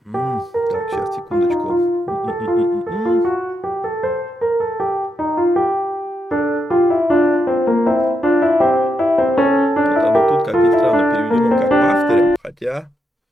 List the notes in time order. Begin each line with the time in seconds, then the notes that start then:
0.14 G4
0.54 A#4
0.74 A4
0.92 G4
1.31 F4
1.50 D#4
1.70 F4
2.08 G4
2.28 A4
2.48 F4
2.86 A4
3.05 F4
3.25 F#4
3.64 G4
3.84 A4
4.03 C5
4.41 A#4
4.60 A4
4.80 G4
5.19 D#4
5.37 F4
5.56 G4
6.31 D4 A4
6.70 F4 G4
6.90 E4
7.10 D4 F4
7.47 C4
7.67 A#3
7.86 C4 E4
8.23 D4 F4
8.42 E4
8.60 C4 G4
8.99 E4
9.18 C4
9.38 C#4 A4
9.76 D4
9.96 E4
10.15 G4 A#4
10.54 F4 A4
10.73 E4
10.93 D4
11.30 A#3
11.51 C4
11.71 D4 G4
12.09 F4